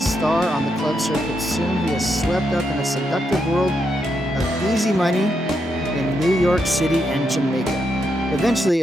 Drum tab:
CC |------|------|x-----|------|
RD |xxxxxx|xxxxxx|-xxxxx|xxxxxx|
SD |---o--|---o--|---o--|---o--|
BD |o-----|o-----|o-----|o-----|